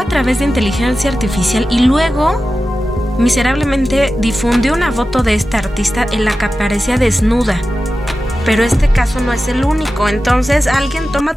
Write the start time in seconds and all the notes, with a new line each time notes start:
Already playing: G#3 F#4 A#4
0.08 G#1 C3
0.52 D#2
0.63 G#1
0.74 G#1
1.85 G#1 C5
2.97 G#1
3.63 F#1 D#3 A#4, kick, closed hi-hat
3.85 closed hi-hat
4.08 closed hi-hat
4.30 closed hi-hat
4.52 clap, closed hi-hat
4.74 closed hi-hat
4.97 closed hi-hat
5.19 C#2, kick, closed hi-hat
5.41 F#1 G#4, kick, closed hi-hat
5.63 closed hi-hat
5.85 closed hi-hat
6.08 closed hi-hat
6.30 clap, closed hi-hat
6.52 closed hi-hat
6.74 closed hi-hat
6.97 F#2, kick, closed hi-hat
7.19 G#1 C3 G#3 F#4, kick, closed hi-hat
7.41 closed hi-hat
7.63 closed hi-hat
7.86 closed hi-hat
8.07 clap, closed hi-hat
8.30 D#2, closed hi-hat
8.52 G#1, closed hi-hat
8.74 G#1, kick, closed hi-hat
8.96 G#1, kick, closed hi-hat
9.19 closed hi-hat
9.41 closed hi-hat
9.63 G#1, kick, closed hi-hat
9.71 closed hi-hat
9.78 closed hi-hat
9.85 clap, closed hi-hat
10.07 closed hi-hat
10.30 G#1, kick, closed hi-hat
10.52 G#1, kick, closed hi-hat
10.74 F#1 D#3 G#3 F#4 A#4 C#6, kick, closed hi-hat, crash
10.96 closed hi-hat